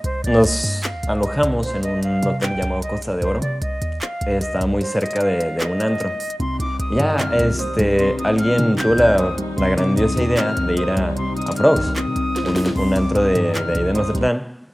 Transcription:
0.04 808-style bass C2, flute C5, closed hi-hat
0.24 808-style bass C2, flute D5, closed hi-hat
0.44 808-style bass C2, flute D#5, closed hi-hat
0.64 808-style bass G2, closed hi-hat
0.84 flute F5, clap, closed hi-hat
0.93 808-style bass D#2
1.03 808-style bass C2, closed hi-hat
1.23 flute D#5, closed hi-hat
1.43 808-style bass C2, closed hi-hat
1.63 flute C5, closed hi-hat
1.83 flute D#5, closed hi-hat
1.93 808-style bass A#1
2.03 flute F5, closed hi-hat
2.23 808-style bass C3, closed hi-hat
2.42 flute G5, clap, closed hi-hat
2.52 808-style bass A#1
2.62 808-style bass C2, closed hi-hat
2.82 flute D#5, closed hi-hat
3.02 closed hi-hat
3.21 808-style bass C2, flute C5, closed hi-hat
3.41 808-style bass C3, flute D5, closed hi-hat
3.62 808-style bass C2, flute D#5, closed hi-hat
3.82 808-style bass D#2, closed hi-hat
4.01 flute F5, clap, closed hi-hat
4.21 808-style bass C2, closed hi-hat
4.41 flute D#5, closed hi-hat
4.51 808-style bass D#2
4.61 808-style bass C2, closed hi-hat
4.80 flute C5, closed hi-hat
5.00 flute D#5, closed hi-hat
5.06 closed hi-hat
5.11 closed hi-hat
5.16 closed hi-hat
5.21 flute F5, closed hi-hat
5.41 closed hi-hat
5.60 flute D#5, clap, closed hi-hat
5.80 closed hi-hat
6.00 closed hi-hat
6.20 closed hi-hat, open hi-hat
6.30 closed hi-hat
6.40 808-style bass C2, grand piano C3, string section C3 G3 D#4, flute C6, closed hi-hat
6.60 808-style bass C2, grand piano C3, flute D6, closed hi-hat
6.79 808-style bass C2, flute D#6, closed hi-hat
6.99 808-style bass G2, grand piano D#3, closed hi-hat
7.19 grand piano C3, flute F6, clap, closed hi-hat
7.29 808-style bass D#2
7.39 808-style bass C2, grand piano C3, closed hi-hat
7.59 grand piano C5, flute D#6, closed hi-hat
7.79 808-style bass C2, grand piano G3, closed hi-hat
7.99 grand piano C3, flute C6, closed hi-hat
8.18 grand piano C3, flute D#6, closed hi-hat
8.29 808-style bass A#1
8.38 flute F6, closed hi-hat
8.58 808-style bass C3, grand piano D#3, closed hi-hat
8.78 grand piano C3, flute G6, clap, closed hi-hat
8.88 808-style bass A#1
8.98 808-style bass C2, grand piano C3, closed hi-hat
9.18 grand piano C5, flute D#6, closed hi-hat
9.38 grand piano G3, closed hi-hat
9.57 808-style bass C2, grand piano C3, string section G3, flute C6, closed hi-hat
9.77 grand piano C3, 808-style bass C3, flute D6, closed hi-hat
9.97 808-style bass C2, flute D#6, closed hi-hat
10.17 808-style bass D#2, grand piano D#3, closed hi-hat
10.37 grand piano C3, flute F6, clap, closed hi-hat
10.57 808-style bass C2, grand piano C3, closed hi-hat
10.77 grand piano C5, flute D#6, closed hi-hat
10.87 808-style bass D#2
10.97 808-style bass C2, grand piano G3, closed hi-hat
11.16 grand piano C3, flute C6, closed hi-hat
11.36 grand piano C3, flute D#6, closed hi-hat
11.42 closed hi-hat
11.47 closed hi-hat
11.52 closed hi-hat
11.56 flute F6, closed hi-hat
11.76 808-style bass A#1, grand piano D#3, closed hi-hat
11.86 808-style bass C2
11.96 grand piano C3, flute D#6, clap, closed hi-hat
12.06 808-style bass C3
12.16 808-style bass C2, grand piano C3, closed hi-hat
12.36 grand piano C5, snare, closed hi-hat
12.46 snare
12.56 grand piano G3, snare, closed hi-hat, open hi-hat
12.66 snare, closed hi-hat
12.76 808-style bass C2, grand piano C3, string section D#4, flute C6, crash
12.95 808-style bass C2, grand piano C3, flute D6, closed hi-hat
13.15 808-style bass C2, flute D#6, closed hi-hat
13.35 808-style bass G2, grand piano D#3, closed hi-hat
13.55 grand piano C3, flute F6, clap, closed hi-hat
13.65 808-style bass D#2
13.75 808-style bass C2, grand piano C3, closed hi-hat
13.95 grand piano C5, flute D#6, closed hi-hat
14.15 808-style bass C2, grand piano G3, closed hi-hat

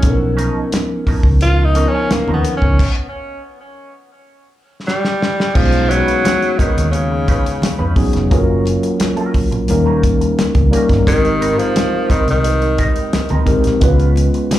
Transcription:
Already playing: tenor saxophone C#4
0.02 fingered electric bass B1, tine electric piano F3 B3 C#4 D#4 A4, kick, closed hi-hat, muted conga
0.10 tine electric piano A#4
0.37 clean electric guitar F3 C#4 D#4 A#4, closed hi-hat
0.72 muted clean electric guitar stroke, snare, closed hi-hat, high conga
1.07 clean electric guitar F3 C#4 D#4 A#4, muted fingered electric bass stroke, kick, open hi-hat, muted conga, low conga
1.23 fingered electric bass C#2, muted clean electric guitar stroke, kick
1.41 tenor saxophone F4, muted clean electric guitar stroke, closed hi-hat, low conga
1.59 muted clean electric guitar stroke
1.64 tenor saxophone D#4
1.74 tine electric piano F3 B3 C#4 D4 A#4, clean electric guitar F3 C#4 D#4 A#4, closed hi-hat
1.82 tine electric piano D#4
1.88 tenor saxophone C#4
1.93 muted clean electric guitar stroke
2.11 tenor saxophone A#3, muted clean electric guitar stroke, muted fingered electric bass stroke, snare, closed hi-hat, high conga
2.28 fingered electric bass D#2, clean electric guitar F3 C#4 D#4 A#4, high conga
2.34 tenor saxophone B3
2.45 muted clean electric guitar stroke, closed hi-hat
2.57 tenor saxophone C#4
2.62 fingered electric bass C#2, muted clean electric guitar stroke, kick
2.79 kick, crash
4.87 tenor saxophone G3, snare
5.05 snare
5.22 snare
5.40 snare
5.54 fingered electric bass B1, tenor saxophone F3, tine electric piano G#3 B3 C#4 D#4 G#4, kick, crash, muted conga
5.72 closed hi-hat
5.89 tenor saxophone F#3, clean electric guitar G#3 C#4 D#4 B4, closed hi-hat
6.08 closed hi-hat
6.25 muted clean electric guitar stroke, snare, closed hi-hat, high conga
6.42 closed hi-hat
6.58 tenor saxophone D#3, clean electric guitar G#3 C#4 D#4 B4, muted fingered electric bass stroke, kick, closed hi-hat, muted conga, low conga
6.77 fingered electric bass D#2, muted clean electric guitar stroke, closed hi-hat
6.91 tenor saxophone C#3, muted clean electric guitar stroke, closed hi-hat
7.12 muted clean electric guitar stroke
7.28 clean electric guitar G#3 C#4 D#4 B4, kick, closed hi-hat
7.45 muted clean electric guitar stroke, closed hi-hat
7.62 muted clean electric guitar stroke, muted fingered electric bass stroke, snare, closed hi-hat, high conga
7.79 fingered electric bass F2, clean electric guitar G#3 C#4 D#4 B4, high conga
7.96 tine electric piano F#3 B3 C#4 D#4 G#4, muted clean electric guitar stroke, kick, open hi-hat
8.13 fingered electric bass F1, muted clean electric guitar stroke, snare, closed hi-hat
8.30 fingered electric bass F#1, tine electric piano F#3 A#3 C#4 F4 G#4, clean electric guitar F#3 C#4 F4 A#4, kick, closed hi-hat, muted conga
8.38 tine electric piano A#4
8.66 closed hi-hat, muted conga
8.83 muted clean electric guitar stroke, closed hi-hat
9.00 muted clean electric guitar stroke, snare, closed hi-hat, high conga
9.17 clean electric guitar F#3 C#4 F4 A#4, closed hi-hat
9.34 muted clean electric guitar stroke, muted fingered electric bass stroke, kick, open hi-hat, muted conga
9.52 fingered electric bass A#1, muted clean electric guitar stroke, closed hi-hat
9.68 fingered electric bass D#2, tine electric piano G3 A#3 C#4 D#4 A#4, muted clean electric guitar stroke, closed hi-hat, low conga
9.86 clean electric guitar A#3 C#4 G4 A#4
10.03 kick, closed hi-hat
10.21 muted clean electric guitar stroke, closed hi-hat
10.38 muted clean electric guitar stroke, muted fingered electric bass stroke, snare, closed hi-hat, high conga
10.55 fingered electric bass C#2, kick, closed hi-hat, high conga
10.71 tine electric piano G3 A#3 C#4 D#4 A#4, clean electric guitar A#3 C#4 G4 A#4, closed hi-hat
10.89 fingered electric bass G1, muted clean electric guitar stroke, kick, snare, closed hi-hat
11.06 fingered electric bass G#1, tenor saxophone D#3, tine electric piano G#3 C4 D#4 G4 A#4, kick, closed hi-hat, muted conga
11.25 closed hi-hat
11.41 clean electric guitar G3 C4 D#4 A#4, closed hi-hat, muted conga
11.58 tenor saxophone F3, closed hi-hat
11.76 muted clean electric guitar stroke, snare, closed hi-hat, high conga
12.09 tenor saxophone D#3, clean electric guitar G3 C4 D#4 A#4, muted fingered electric bass stroke, kick, closed hi-hat, muted conga, low conga
12.28 fingered electric bass C2, tenor saxophone D#3, muted clean electric guitar stroke, closed hi-hat
12.44 muted clean electric guitar stroke, closed hi-hat
12.62 muted clean electric guitar stroke, closed hi-hat
12.78 clean electric guitar G3 C4 D#4 A#4, kick, closed hi-hat
12.96 muted clean electric guitar stroke, closed hi-hat
13.13 muted clean electric guitar stroke, muted fingered electric bass stroke, snare, closed hi-hat, high conga
13.29 fingered electric bass D2, clean electric guitar G3 C4 D#4 A#4, closed hi-hat, high conga
13.46 tine electric piano G#3 C4 D#4 G4 A#4, muted clean electric guitar stroke, kick, closed hi-hat
13.64 fingered electric bass A#1, muted clean electric guitar stroke, snare, closed hi-hat
13.80 fingered electric bass C#2, tine electric piano G#3 B3 C#4 F4 B4, clean electric guitar G#3 C#4 F4 B4, kick, closed hi-hat, muted conga
13.99 closed hi-hat
14.16 closed hi-hat, muted conga
14.34 muted clean electric guitar stroke, closed hi-hat
14.51 muted clean electric guitar stroke, snare, closed hi-hat, high conga

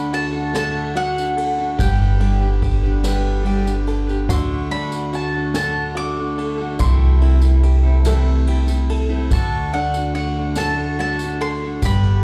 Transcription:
Already playing: upright bass D2, harmonium D3 A3 F#4, five-string banjo D4, steel-string acoustic guitar D4 F#4 A4, mandolin B5
0.13 five-string banjo F#4, mandolin A5, ride, tambourine
0.33 steel-string acoustic guitar D4 F#4 A4
0.53 steel-string acoustic guitar D3 A3 D4 F#4 A4, five-string banjo A4, mandolin A5, snare, ride, tambourine
0.94 steel-string acoustic guitar A3 D4 F#4 A4, five-string banjo F#4, mandolin F#5, ride
1.15 steel-string acoustic guitar D4 F#4 A4, tambourine
1.37 five-string banjo A4, ride
1.58 steel-string acoustic guitar D4 F#4 A4
1.79 upright bass G1, steel-string acoustic guitar G3 D4 G4 B4, harmonium B3 G4, five-string banjo G4, mandolin G5, kick, ride, tambourine
2.19 steel-string acoustic guitar G3 D4 G4 B4, five-string banjo G4, ride
2.40 steel-string acoustic guitar D4 G4 B4
2.62 five-string banjo G4, kick, ride, tambourine
2.83 steel-string acoustic guitar D4 G4 B4
3.03 steel-string acoustic guitar G3 D4 G4 B4, five-string banjo B4, snare, ride, tambourine
3.43 steel-string acoustic guitar G3 D4 G4, five-string banjo G4, ride
3.47 steel-string acoustic guitar B4
3.63 steel-string acoustic guitar D4 G4 B4, tambourine
3.87 five-string banjo A4, ride, tambourine
4.07 steel-string acoustic guitar D4 G4 B4, tambourine
4.28 upright bass D2, steel-string acoustic guitar D3 A3 D4, harmonium A3 F#4, five-string banjo F#4, mandolin C6, kick, ride, tambourine
4.32 steel-string acoustic guitar F#4 A4
4.71 steel-string acoustic guitar A3 D4 F#4 A4, five-string banjo D4, mandolin B5, ride
4.92 steel-string acoustic guitar D4 F#4 A4, tambourine
5.13 five-string banjo F#4, mandolin A5, ride, tambourine
5.34 steel-string acoustic guitar D4 F#4 A4
5.54 steel-string acoustic guitar D3 A3 D4 F#4 A4, five-string banjo A4, mandolin A5, snare, ride, tambourine
5.95 steel-string acoustic guitar A3 D4 F#4, five-string banjo F#4, mandolin D6, ride
5.99 steel-string acoustic guitar A4
6.17 steel-string acoustic guitar F#4 A4
6.21 steel-string acoustic guitar D4
6.38 five-string banjo A4, ride
6.58 steel-string acoustic guitar F#4 A4
6.62 steel-string acoustic guitar D4
6.79 upright bass C2, harmonium C3 A3 E4, steel-string acoustic guitar C3 E3 A3 C4 E4 A4, five-string banjo F#4, mandolin C6, kick, ride, tambourine
7.21 steel-string acoustic guitar A3 C4 E4, five-string banjo E4, ride
7.25 steel-string acoustic guitar A4
7.40 steel-string acoustic guitar C4 E4 A4, tambourine
7.45 steel-string acoustic guitar A3
7.63 five-string banjo G4, ride, tambourine
7.83 steel-string acoustic guitar A3 C4 E4 A4
8.05 steel-string acoustic guitar C3 E3 A3 C4 E4 A4, five-string banjo A4, snare, ride, tambourine
8.47 steel-string acoustic guitar A3 C4 E4 A4, five-string banjo G4, ride
8.67 steel-string acoustic guitar A3 C4 E4 A4, tambourine
8.89 five-string banjo A4, ride
9.09 steel-string acoustic guitar A3 C4 E4 A4
9.30 upright bass D2, steel-string acoustic guitar D3 A3 D4 F#4 A4, harmonium D3 F#4, five-string banjo F#4, mandolin A5, kick, ride, tambourine
9.72 steel-string acoustic guitar A3 D4 F#4 A4, five-string banjo D4, mandolin F#5, ride
9.94 steel-string acoustic guitar D4 F#4 A4, tambourine
10.15 five-string banjo F#4, mandolin F#5, ride, tambourine
10.36 steel-string acoustic guitar D4 F#4 A4
10.55 steel-string acoustic guitar D3 A3 D4 F#4 A4, five-string banjo A4, mandolin A5, snare, ride, tambourine
10.99 steel-string acoustic guitar A3 D4 F#4 A4, five-string banjo F#4, mandolin A5, ride
11.19 steel-string acoustic guitar A4, tambourine
11.24 steel-string acoustic guitar D4 F#4
11.40 five-string banjo A4, mandolin C6, ride
11.63 steel-string acoustic guitar D4 F#4 A4
11.82 upright bass G1, harmonium G3 B3, steel-string acoustic guitar G3 D4 G4 B4, five-string banjo G4, mandolin B5, kick, ride, tambourine
12.04 tambourine

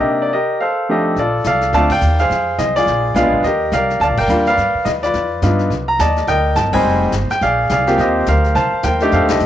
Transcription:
Already playing: grand piano C3 A#3 D4 D#4 G4 A#4 D#5
0.22 grand piano D5
0.33 grand piano G4 A#4 D#5
0.60 grand piano A4 C5 F5
0.89 grand piano F2 A3 D4 D#4 G4 A4 D#5
1.16 upright bass A#1, grand piano F4 A4 D5, brush sweep, snare
1.44 upright bass C2, grand piano A4 D5 F5, snare, hi-hat pedal
1.61 snare
1.73 upright bass D2, grand piano A3 C4 D4 F4 D5 F5 A5, brush sweep, snare
1.90 grand piano D5 G5, kick, crash
2.01 upright bass D#2, hi-hat pedal
2.19 grand piano G#4 C5 F5, snare
2.30 upright bass F2, brush sweep, snare
2.58 upright bass C2, grand piano D#5, snare, hi-hat pedal
2.76 grand piano F4 G#4 D5, snare
2.86 upright bass A#1, brush sweep, snare
3.15 upright bass B1, grand piano G#3 B3 D4 F4 G#4 D5 F5, snare, hi-hat pedal
3.25 upright bass A#1
3.33 upright bass G#1
3.43 upright bass D#2, grand piano G4 A#4 D#5, brush sweep, snare
3.72 upright bass C2, grand piano A#4 D5 F5, snare, hi-hat pedal
3.90 snare
4.00 upright bass D2, grand piano D5 F5 A5, brush sweep, snare
4.09 upright bass A#1
4.18 upright bass G1, grand piano A#4 D5 G5, kick, crash
4.28 upright bass D#2, grand piano G3 A#3 D4 F4, hi-hat pedal
4.46 grand piano B4 D5 F5, snare
4.57 upright bass G2, brush sweep, snare
4.74 muted upright bass stroke
4.85 upright bass D#2, grand piano D#5, snare, hi-hat pedal
5.03 grand piano F4 B4 D5, snare
5.14 upright bass F2, brush sweep, snare
5.42 upright bass G2, grand piano B3 D4 D#4 F4, snare, hi-hat pedal
5.59 snare
5.70 upright bass C2, brush sweep, snare
5.88 grand piano A#5
5.99 upright bass D#2, grand piano D5 D#5 A5, snare, hi-hat pedal
6.16 snare
6.27 upright bass D2, grand piano A#4 D#5 G5, brush sweep, snare
6.55 upright bass G1, grand piano A5, snare, hi-hat pedal
6.73 grand piano G3 G#3 C4 D#4 C5 D#5 G#5, kick, crash
6.84 upright bass F1, brush sweep
7.12 upright bass G1, snare, hi-hat pedal
7.30 grand piano G5, snare
7.41 upright bass A#1, grand piano G#4 D5 F5, brush sweep, snare
7.69 upright bass C2, grand piano G#4 D5 F5, snare, hi-hat pedal
7.87 grand piano A#3 C4 F4 G4, snare
7.98 upright bass D#2, grand piano G4 C5 D#5, brush sweep, snare
8.26 upright bass D2, grand piano A#4 C5 F5, snare, hi-hat pedal
8.44 snare
8.55 upright bass C2, grand piano C5 F5 A5, brush sweep, snare
8.72 muted upright bass stroke
8.83 upright bass D#2, grand piano A#4 C5 G5, snare, hi-hat pedal
9.00 grand piano A3 D4 D#4 G4, snare
9.12 upright bass F2, grand piano A4 C5 F5, brush sweep, snare
9.22 upright bass D#2
9.28 upright bass C2, grand piano G4 A4 D#5, snare, ride
9.40 upright bass G2, hi-hat pedal

